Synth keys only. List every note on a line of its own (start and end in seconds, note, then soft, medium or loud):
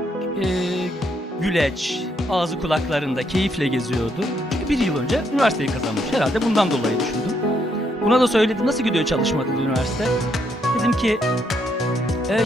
0.14 0.30 G#3 medium
0.14 0.30 B3 medium
0.14 0.30 E4 medium
0.14 0.30 B4 medium
0.43 0.59 F#3 loud
0.43 0.59 B3 loud
0.43 0.59 D#4 loud
0.43 0.59 F#4 loud
0.73 0.88 F#3 medium
0.73 0.88 B3 medium
0.73 0.88 D#4 medium
0.73 0.89 G#4 medium
1.02 1.17 F#3 loud
1.02 1.17 B3 loud
1.02 1.17 D#4 loud
1.02 1.18 G#4 loud
1.31 1.46 F#3 medium
1.31 1.47 B3 medium
1.31 1.47 D#4 medium
1.31 1.47 F#4 medium
1.60 1.76 F#3 medium
1.60 1.76 B3 medium
1.60 1.76 D#4 medium
1.60 1.76 F#4 medium
1.89 2.05 F#3 medium
1.89 2.05 B3 medium
1.89 2.05 D#4 medium
1.89 2.05 F#4 medium
2.18 2.34 F#3 loud
2.18 2.34 B3 loud
2.18 2.34 D#4 medium
2.18 2.34 F#4 loud
2.47 2.63 F#3 medium
2.47 2.63 B3 medium
2.47 2.63 D#4 medium
2.47 2.63 G#4 medium
2.76 2.92 F#3 loud
2.76 2.92 B3 loud
2.76 2.92 D#4 loud
2.76 2.92 F#4 loud
3.06 3.21 F#3 medium
3.06 3.21 B3 medium
3.06 3.21 D#4 medium
3.06 3.21 G#4 medium
3.35 3.50 F#3 loud
3.35 3.50 B3 loud
3.35 3.51 D#4 loud
3.35 3.51 F#4 loud
3.64 3.79 F#3 medium
3.64 3.80 B3 medium
3.64 3.80 D#4 medium
3.64 3.80 F#4 medium
3.93 4.09 F#3 medium
3.93 4.09 B3 medium
3.93 4.09 D#4 medium
3.93 4.09 G#4 medium
4.22 4.38 F#3 medium
4.22 4.38 B3 medium
4.22 4.38 D#4 medium
4.22 4.38 F#4 medium
4.51 4.67 F#3 loud
4.51 4.67 B3 loud
4.51 4.67 D#4 loud
4.51 4.67 F#4 loud
4.81 4.96 F#3 medium
4.81 4.96 B3 medium
4.81 4.96 D#4 medium
4.81 4.96 F#4 medium
5.10 5.25 G#3 loud
5.10 5.25 B3 loud
5.10 5.25 D#4 loud
5.10 5.25 F#4 loud
5.39 5.54 G#3 medium
5.39 5.54 B3 medium
5.39 5.54 D#4 medium
5.39 5.55 F#4 medium
5.68 5.83 G#3 loud
5.68 5.84 B3 loud
5.68 5.84 D#4 loud
5.68 5.84 F#4 loud
5.97 6.13 G#3 medium
5.97 6.13 B3 medium
5.97 6.13 D#4 medium
5.97 6.13 F#4 loud
6.26 6.42 G#3 medium
6.26 6.42 B3 medium
6.26 6.42 D#4 medium
6.26 6.42 F#4 medium
6.55 6.71 G#3 medium
6.55 6.71 B3 medium
6.55 6.71 D#4 medium
6.55 6.71 F#4 loud
6.85 7.00 G#3 loud
6.85 7.00 B3 loud
6.85 7.00 D#4 loud
6.85 7.00 F#4 loud
7.13 7.29 G#3 medium
7.13 7.29 B3 medium
7.13 7.29 D#4 medium
7.13 7.29 F#4 loud
7.43 7.58 G#3 loud
7.43 7.58 B3 loud
7.43 7.58 E4 loud
7.43 7.58 G#4 loud
7.72 7.87 G#3 medium
7.72 7.87 B3 medium
7.72 7.88 E4 medium
7.72 7.88 G#4 loud
8.01 8.16 G#3 loud
8.01 8.17 B3 loud
8.01 8.17 E4 loud
8.01 8.17 G#4 loud
8.30 8.46 G#3 medium
8.30 8.46 B3 medium
8.30 8.46 E4 medium
8.30 8.46 G#4 loud
8.59 8.75 G#3 medium
8.59 8.75 B3 medium
8.59 8.75 E4 medium
8.59 8.75 B4 loud
8.88 9.04 G#3 medium
8.88 9.04 B3 medium
8.88 9.04 E4 medium
8.88 9.04 G#4 loud
9.18 9.33 G#3 loud
9.18 9.33 B3 loud
9.18 9.33 E4 loud
9.18 9.33 A#4 loud
9.47 9.62 G#3 medium
9.47 9.62 B3 medium
9.47 9.62 E4 medium
9.47 9.62 G#4 loud
9.76 9.91 F#3 loud
9.76 9.91 B3 loud
9.76 9.91 D#4 loud
9.76 9.91 F#4 loud
9.76 9.91 B4 loud
10.05 10.20 F#3 medium
10.05 10.20 B3 medium
10.05 10.21 D#4 medium
10.05 10.21 F#4 medium
10.05 10.21 B4 medium
10.34 10.50 F#3 medium
10.34 10.50 B3 medium
10.34 10.50 D#4 medium
10.34 10.50 F#4 medium
10.34 10.50 B4 loud
10.63 10.79 F#3 medium
10.63 10.79 B3 medium
10.63 10.79 D#4 medium
10.63 10.79 F#4 medium
10.63 10.79 B4 medium
10.92 11.08 F#3 loud
10.92 11.08 B3 medium
10.92 11.08 D#4 medium
10.92 11.08 F#4 medium
10.92 11.08 B4 loud
11.22 11.37 F#3 medium
11.22 11.37 B3 medium
11.22 11.37 D#4 medium
11.22 11.37 F#4 medium
11.22 11.37 B4 medium
11.51 11.66 F#3 medium
11.51 11.66 B3 medium
11.51 11.66 D#4 medium
11.51 11.66 F#4 medium
11.51 11.66 B4 medium
11.80 11.95 F#3 medium
11.80 11.95 B3 medium
11.80 11.95 D#4 medium
11.80 11.95 F#4 medium
11.80 11.95 B4 medium
12.09 12.24 F#3 loud
12.09 12.24 B3 loud
12.09 12.24 D#4 loud
12.09 12.24 F#4 loud
12.09 12.24 B4 loud
12.38 12.44 F#3 medium
12.38 12.44 B3 medium
12.38 12.44 D#4 medium
12.38 12.44 F#4 medium
12.38 12.44 C#5 medium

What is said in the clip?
e, güleç, ağzı kulaklarında keyifle geziyordu. Çünkü bir yıl önce üniversiteyi kazanmış. Herhalde bundan dolayı düşündüm. Buna da söyledim. Nasıl gidiyor çalışma üniversite. Dedim ki e,